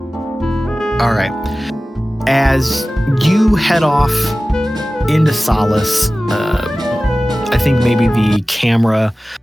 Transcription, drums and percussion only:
0, 0, Header, 1, 2, 480
1, 0, Start_track
1, 0, Tempo, 511073
1, 370, Time_signature, 2, 2, 24, 8
1, 7855, End_track
2, 0, Start_track
2, 0, Title_t, "Drums"
2, 2303, Note_on_c, 9, 36, 78
2, 2397, Note_off_c, 9, 36, 0
2, 2539, Note_on_c, 9, 38, 80
2, 2633, Note_off_c, 9, 38, 0
2, 2785, Note_on_c, 9, 36, 66
2, 2879, Note_off_c, 9, 36, 0
2, 3020, Note_on_c, 9, 38, 82
2, 3114, Note_off_c, 9, 38, 0
2, 3147, Note_on_c, 9, 38, 30
2, 3241, Note_off_c, 9, 38, 0
2, 3267, Note_on_c, 9, 36, 75
2, 3361, Note_off_c, 9, 36, 0
2, 3511, Note_on_c, 9, 38, 75
2, 3605, Note_off_c, 9, 38, 0
2, 3746, Note_on_c, 9, 36, 66
2, 3840, Note_off_c, 9, 36, 0
2, 3979, Note_on_c, 9, 38, 79
2, 4073, Note_off_c, 9, 38, 0
2, 4223, Note_on_c, 9, 36, 73
2, 4317, Note_off_c, 9, 36, 0
2, 4344, Note_on_c, 9, 38, 28
2, 4438, Note_off_c, 9, 38, 0
2, 4459, Note_on_c, 9, 38, 72
2, 4553, Note_off_c, 9, 38, 0
2, 4702, Note_on_c, 9, 36, 59
2, 4795, Note_off_c, 9, 36, 0
2, 4935, Note_on_c, 9, 38, 67
2, 5029, Note_off_c, 9, 38, 0
2, 5178, Note_on_c, 9, 36, 83
2, 5272, Note_off_c, 9, 36, 0
2, 5412, Note_on_c, 9, 38, 81
2, 5506, Note_off_c, 9, 38, 0
2, 5658, Note_on_c, 9, 36, 59
2, 5752, Note_off_c, 9, 36, 0
2, 5898, Note_on_c, 9, 38, 80
2, 5992, Note_off_c, 9, 38, 0
2, 6135, Note_on_c, 9, 36, 82
2, 6229, Note_off_c, 9, 36, 0
2, 6254, Note_on_c, 9, 38, 24
2, 6348, Note_off_c, 9, 38, 0
2, 6370, Note_on_c, 9, 38, 77
2, 6464, Note_off_c, 9, 38, 0
2, 6611, Note_on_c, 9, 36, 55
2, 6705, Note_off_c, 9, 36, 0
2, 6844, Note_on_c, 9, 38, 69
2, 6938, Note_off_c, 9, 38, 0
2, 7089, Note_on_c, 9, 36, 67
2, 7183, Note_off_c, 9, 36, 0
2, 7326, Note_on_c, 9, 38, 75
2, 7420, Note_off_c, 9, 38, 0
2, 7563, Note_on_c, 9, 36, 54
2, 7657, Note_off_c, 9, 36, 0
2, 7798, Note_on_c, 9, 38, 66
2, 7855, Note_off_c, 9, 38, 0
2, 7855, End_track
0, 0, End_of_file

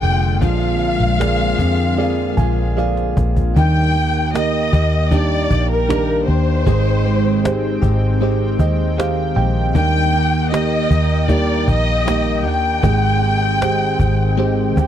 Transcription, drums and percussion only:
0, 0, Header, 1, 2, 480
1, 0, Start_track
1, 0, Key_signature, -3, "major"
1, 0, Tempo, 784314
1, 253, Time_signature, 4, 2, 24, 8
1, 2656, Tempo, 772201
1, 9203, End_track
2, 0, Start_track
2, 0, Title_t, "Cajon"
2, 254, Note_on_c, 9, 36, 86
2, 316, Note_off_c, 9, 36, 0
2, 740, Note_on_c, 9, 38, 104
2, 801, Note_off_c, 9, 38, 0
2, 973, Note_on_c, 9, 36, 81
2, 1034, Note_off_c, 9, 36, 0
2, 1212, Note_on_c, 9, 38, 52
2, 1273, Note_off_c, 9, 38, 0
2, 1452, Note_on_c, 9, 36, 78
2, 1514, Note_off_c, 9, 36, 0
2, 1700, Note_on_c, 9, 38, 45
2, 1705, Note_off_c, 9, 38, 0
2, 1705, Note_on_c, 9, 38, 52
2, 1767, Note_off_c, 9, 38, 0
2, 1819, Note_on_c, 9, 38, 49
2, 1880, Note_off_c, 9, 38, 0
2, 1939, Note_on_c, 9, 36, 88
2, 2000, Note_off_c, 9, 36, 0
2, 2059, Note_on_c, 9, 36, 79
2, 2120, Note_off_c, 9, 36, 0
2, 2181, Note_on_c, 9, 36, 89
2, 2242, Note_off_c, 9, 36, 0
2, 2665, Note_on_c, 9, 38, 114
2, 2727, Note_off_c, 9, 38, 0
2, 2899, Note_on_c, 9, 36, 80
2, 2961, Note_off_c, 9, 36, 0
2, 3137, Note_on_c, 9, 36, 96
2, 3139, Note_on_c, 9, 38, 54
2, 3200, Note_off_c, 9, 36, 0
2, 3201, Note_off_c, 9, 38, 0
2, 3380, Note_on_c, 9, 36, 84
2, 3442, Note_off_c, 9, 36, 0
2, 3627, Note_on_c, 9, 38, 120
2, 3690, Note_off_c, 9, 38, 0
2, 3859, Note_on_c, 9, 38, 38
2, 3921, Note_off_c, 9, 38, 0
2, 4102, Note_on_c, 9, 36, 102
2, 4164, Note_off_c, 9, 36, 0
2, 4342, Note_on_c, 9, 38, 40
2, 4405, Note_off_c, 9, 38, 0
2, 4591, Note_on_c, 9, 38, 119
2, 4653, Note_off_c, 9, 38, 0
2, 4822, Note_on_c, 9, 36, 83
2, 4884, Note_off_c, 9, 36, 0
2, 4949, Note_on_c, 9, 38, 36
2, 5011, Note_off_c, 9, 38, 0
2, 5060, Note_on_c, 9, 38, 51
2, 5123, Note_off_c, 9, 38, 0
2, 5300, Note_on_c, 9, 36, 85
2, 5362, Note_off_c, 9, 36, 0
2, 5550, Note_on_c, 9, 38, 109
2, 5612, Note_off_c, 9, 38, 0
2, 5776, Note_on_c, 9, 38, 38
2, 5839, Note_off_c, 9, 38, 0
2, 6019, Note_on_c, 9, 36, 99
2, 6081, Note_off_c, 9, 36, 0
2, 6509, Note_on_c, 9, 38, 108
2, 6571, Note_off_c, 9, 38, 0
2, 6738, Note_on_c, 9, 36, 87
2, 6800, Note_off_c, 9, 36, 0
2, 6975, Note_on_c, 9, 36, 89
2, 6977, Note_on_c, 9, 38, 54
2, 7037, Note_off_c, 9, 36, 0
2, 7039, Note_off_c, 9, 38, 0
2, 7217, Note_on_c, 9, 36, 86
2, 7279, Note_off_c, 9, 36, 0
2, 7466, Note_on_c, 9, 38, 106
2, 7528, Note_off_c, 9, 38, 0
2, 7935, Note_on_c, 9, 36, 100
2, 7997, Note_off_c, 9, 36, 0
2, 8424, Note_on_c, 9, 38, 110
2, 8486, Note_off_c, 9, 38, 0
2, 8657, Note_on_c, 9, 36, 93
2, 8719, Note_off_c, 9, 36, 0
2, 8785, Note_on_c, 9, 38, 37
2, 8847, Note_off_c, 9, 38, 0
2, 9140, Note_on_c, 9, 36, 84
2, 9202, Note_off_c, 9, 36, 0
2, 9203, End_track
0, 0, End_of_file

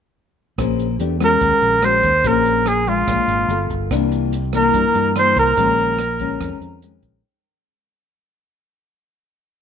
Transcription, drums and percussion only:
0, 0, Header, 1, 2, 480
1, 0, Start_track
1, 0, Key_signature, -5, "minor"
1, 0, Tempo, 415512
1, 675, Time_signature, 4, 2, 24, 8
1, 11112, End_track
2, 0, Start_track
2, 0, Title_t, "Drums"
2, 674, Note_on_c, 9, 36, 59
2, 676, Note_on_c, 9, 37, 60
2, 676, Note_on_c, 9, 42, 41
2, 790, Note_off_c, 9, 36, 0
2, 792, Note_off_c, 9, 37, 0
2, 792, Note_off_c, 9, 42, 0
2, 917, Note_on_c, 9, 42, 25
2, 1033, Note_off_c, 9, 42, 0
2, 1152, Note_on_c, 9, 42, 41
2, 1267, Note_off_c, 9, 42, 0
2, 1392, Note_on_c, 9, 37, 54
2, 1392, Note_on_c, 9, 42, 25
2, 1508, Note_off_c, 9, 37, 0
2, 1508, Note_off_c, 9, 42, 0
2, 1630, Note_on_c, 9, 42, 46
2, 1631, Note_on_c, 9, 36, 65
2, 1746, Note_off_c, 9, 42, 0
2, 1747, Note_off_c, 9, 36, 0
2, 1869, Note_on_c, 9, 42, 28
2, 1985, Note_off_c, 9, 42, 0
2, 2107, Note_on_c, 9, 37, 60
2, 2107, Note_on_c, 9, 42, 47
2, 2223, Note_off_c, 9, 37, 0
2, 2223, Note_off_c, 9, 42, 0
2, 2347, Note_on_c, 9, 42, 26
2, 2350, Note_on_c, 9, 36, 52
2, 2463, Note_off_c, 9, 42, 0
2, 2465, Note_off_c, 9, 36, 0
2, 2589, Note_on_c, 9, 42, 42
2, 2590, Note_on_c, 9, 36, 60
2, 2705, Note_off_c, 9, 36, 0
2, 2705, Note_off_c, 9, 42, 0
2, 2833, Note_on_c, 9, 42, 25
2, 2948, Note_off_c, 9, 42, 0
2, 3070, Note_on_c, 9, 37, 55
2, 3070, Note_on_c, 9, 42, 43
2, 3186, Note_off_c, 9, 37, 0
2, 3186, Note_off_c, 9, 42, 0
2, 3316, Note_on_c, 9, 42, 22
2, 3431, Note_off_c, 9, 42, 0
2, 3552, Note_on_c, 9, 36, 66
2, 3554, Note_on_c, 9, 37, 63
2, 3554, Note_on_c, 9, 42, 45
2, 3668, Note_off_c, 9, 36, 0
2, 3669, Note_off_c, 9, 37, 0
2, 3669, Note_off_c, 9, 42, 0
2, 3794, Note_on_c, 9, 42, 25
2, 3910, Note_off_c, 9, 42, 0
2, 4035, Note_on_c, 9, 42, 44
2, 4150, Note_off_c, 9, 42, 0
2, 4273, Note_on_c, 9, 36, 55
2, 4276, Note_on_c, 9, 42, 27
2, 4389, Note_off_c, 9, 36, 0
2, 4391, Note_off_c, 9, 42, 0
2, 4513, Note_on_c, 9, 36, 62
2, 4515, Note_on_c, 9, 37, 59
2, 4515, Note_on_c, 9, 42, 43
2, 4628, Note_off_c, 9, 36, 0
2, 4631, Note_off_c, 9, 37, 0
2, 4631, Note_off_c, 9, 42, 0
2, 4757, Note_on_c, 9, 42, 27
2, 4872, Note_off_c, 9, 42, 0
2, 4996, Note_on_c, 9, 42, 44
2, 5111, Note_off_c, 9, 42, 0
2, 5232, Note_on_c, 9, 37, 57
2, 5232, Note_on_c, 9, 42, 26
2, 5347, Note_off_c, 9, 37, 0
2, 5347, Note_off_c, 9, 42, 0
2, 5472, Note_on_c, 9, 42, 48
2, 5474, Note_on_c, 9, 36, 67
2, 5587, Note_off_c, 9, 42, 0
2, 5590, Note_off_c, 9, 36, 0
2, 5717, Note_on_c, 9, 42, 28
2, 5833, Note_off_c, 9, 42, 0
2, 5957, Note_on_c, 9, 37, 62
2, 5957, Note_on_c, 9, 42, 45
2, 6073, Note_off_c, 9, 37, 0
2, 6073, Note_off_c, 9, 42, 0
2, 6197, Note_on_c, 9, 36, 53
2, 6199, Note_on_c, 9, 42, 28
2, 6313, Note_off_c, 9, 36, 0
2, 6314, Note_off_c, 9, 42, 0
2, 6437, Note_on_c, 9, 36, 60
2, 6437, Note_on_c, 9, 42, 45
2, 6553, Note_off_c, 9, 36, 0
2, 6553, Note_off_c, 9, 42, 0
2, 6678, Note_on_c, 9, 42, 29
2, 6794, Note_off_c, 9, 42, 0
2, 6915, Note_on_c, 9, 37, 59
2, 6915, Note_on_c, 9, 42, 43
2, 7030, Note_off_c, 9, 37, 0
2, 7030, Note_off_c, 9, 42, 0
2, 7156, Note_on_c, 9, 42, 26
2, 7159, Note_on_c, 9, 36, 52
2, 7272, Note_off_c, 9, 42, 0
2, 7274, Note_off_c, 9, 36, 0
2, 7400, Note_on_c, 9, 36, 65
2, 7400, Note_on_c, 9, 37, 63
2, 7400, Note_on_c, 9, 42, 45
2, 7515, Note_off_c, 9, 36, 0
2, 7516, Note_off_c, 9, 37, 0
2, 7516, Note_off_c, 9, 42, 0
2, 7644, Note_on_c, 9, 42, 26
2, 7759, Note_off_c, 9, 42, 0
2, 7882, Note_on_c, 9, 42, 43
2, 7998, Note_off_c, 9, 42, 0
2, 8116, Note_on_c, 9, 42, 26
2, 8120, Note_on_c, 9, 36, 56
2, 8232, Note_off_c, 9, 42, 0
2, 8236, Note_off_c, 9, 36, 0
2, 11112, End_track
0, 0, End_of_file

